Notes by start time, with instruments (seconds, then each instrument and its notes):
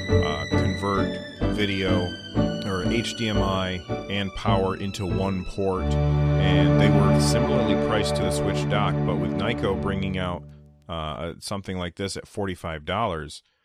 Already playing: violin section B6
0.09 double bass section F#1, cello section F#2, viola section A3 D4, violin section A4 D5
0.51 double bass section F#1, cello section F#2, viola section A3 D4, violin section A4 D5
0.96 double bass section F#1, cello section F#2, viola section A3 D4, violin section A4 D5 A6
1.40 double bass section G1, cello section G2, viola section B3 D4, violin section E4 E5 G6
1.87 double bass section G1, cello section G2, viola section B3 D4, violin section E4 E5
2.33 double bass section A1, cello section A2, viola section A3 D4, violin section F#4 D5 F#6
2.83 double bass section A1, cello section A2, viola section A3 D4, violin section F#4 D5
3.34 double bass section A1, cello section A2, viola section A3 D4, violin section F#4 D5
3.87 double bass section A1, cello section A2, viola section A3 D4, violin section F#4 D5 D6
4.44 double bass section A1, cello section A2, viola section A3 E4, violin section G4 C#5 E6
5.09 double bass section A1, cello section A2, viola section A3 E4, violin section G4 C#5
5.74 double bass section D2, cello section D3, viola section A3 D4, violin section F#4 D5 D6